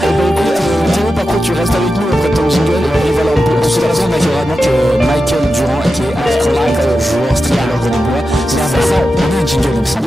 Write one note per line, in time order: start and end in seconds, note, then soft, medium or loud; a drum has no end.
0.00 0.37 D#2 loud
0.00 1.18 A#3 medium
0.00 0.44 D4 medium
0.00 1.19 D4 medium
0.00 1.19 F4 medium
0.00 1.65 G4 medium
0.00 1.19 G4 medium
0.00 9.95 D5 medium
0.00 3.32 G5 medium
0.00 6.63 D6 medium
0.04 closed hi-hat medium
0.44 2.10 D4 medium
0.44 closed hi-hat medium
0.66 1.16 D#2 loud
0.86 1.68 A#3 medium
0.86 snare loud
0.86 closed hi-hat medium
1.27 1.95 A#1 medium
1.27 1.66 A#3 medium
1.27 1.66 D4 medium
1.27 1.67 F4 medium
1.27 2.94 G4 medium
1.27 1.67 G4 medium
1.27 closed hi-hat medium
1.68 3.23 A#3 medium
1.68 2.53 A#3 medium
1.68 3.23 D4 medium
1.68 3.24 F4 medium
1.68 3.25 G4 loud
1.68 kick loud
1.68 closed hi-hat loud
2.11 2.45 D2 medium
2.11 4.60 D4 medium
2.11 2.94 A4 medium
2.11 kick medium
2.11 closed hi-hat medium
2.33 kick loud
2.53 2.86 D#2 medium
2.53 3.77 A#3 medium
2.53 snare loud
2.53 closed hi-hat medium
2.94 3.28 D2 medium
2.94 3.45 G4 medium
2.94 3.36 A4 medium
2.94 kick loud
2.94 snare soft
2.94 open hi-hat medium
3.35 3.70 A#1 loud
3.35 6.68 A#2 medium
3.35 4.51 C4 medium
3.35 4.51 D4 medium
3.35 4.52 F4 medium
3.35 4.58 A#4 medium
3.35 6.65 F5 medium
3.35 6.65 A5 medium
3.35 4.52 A5 medium
3.35 kick loud
3.35 closed hi-hat medium
3.77 5.44 A3 medium
3.77 closed hi-hat medium
3.98 4.15 A#1 loud
4.19 4.53 F2 loud
4.19 5.01 F3 medium
4.19 snare loud
4.19 closed hi-hat medium
4.58 5.27 C2 medium
4.58 4.98 C4 medium
4.58 6.27 D4 medium
4.58 4.99 D4 medium
4.58 4.99 F4 medium
4.58 5.02 C5 loud
4.58 closed hi-hat medium
4.62 5.00 A4 medium
5.00 5.84 F3 medium
5.00 6.56 C4 medium
5.00 5.08 C#4 medium
5.00 6.56 F4 medium
5.00 6.57 A4 medium
5.00 6.30 D5 loud
5.00 kick loud
5.00 closed hi-hat loud
5.08 6.59 D4 medium
5.43 6.10 D2 medium
5.43 kick medium
5.43 closed hi-hat medium
5.85 6.68 F3 medium
5.85 snare loud
5.85 closed hi-hat medium
6.26 6.60 D2 medium
6.26 7.10 D4 medium
6.26 6.69 A#4 medium
6.26 closed hi-hat medium
6.66 7.01 D#2 medium
6.66 7.83 A#3 medium
6.66 7.83 D4 medium
6.66 7.83 F4 medium
6.66 7.84 G4 medium
6.66 9.95 A#4 medium
6.66 8.29 D5 medium
6.66 9.95 G5 medium
6.66 9.95 D6 loud
6.66 closed hi-hat medium
7.09 8.76 D4 medium
7.09 closed hi-hat medium
7.30 7.47 D#2 medium
7.30 kick loud
7.50 7.84 A#1 medium
7.50 8.35 A#3 medium
7.50 snare loud
7.50 closed hi-hat medium
7.91 8.58 D2 medium
7.91 8.30 A#3 medium
7.91 8.30 D4 medium
7.91 8.31 F4 medium
7.91 8.32 G4 medium
7.91 9.59 G4 medium
7.91 closed hi-hat medium
8.31 9.86 A#3 medium
8.31 9.87 D4 medium
8.31 9.87 F4 medium
8.31 9.88 G4 loud
8.31 kick loud
8.31 closed hi-hat loud
8.36 9.18 A#3 medium
8.75 9.09 D#2 loud
8.75 9.95 D4 medium
8.75 9.95 A#4 medium
8.75 kick medium
8.75 closed hi-hat medium
8.96 kick loud
9.17 9.51 D2 medium
9.17 9.95 A#3 medium
9.17 snare loud
9.17 closed hi-hat loud
9.58 9.92 C2 medium
9.58 9.95 G4 medium
9.58 kick medium
9.58 snare soft
9.58 closed hi-hat medium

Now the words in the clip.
Eh ben écoute, euh, Théo, par contre, tu restes avec nous après ton jingle. et puis voilà, on peut. De On se toute passe. façon, on accueillera donc euh, Michael Durand, qui est Ouais, Michael. joueur street Yeah. de Grenoblois. Mais avant ça. ça, on a un jingle, il me semble.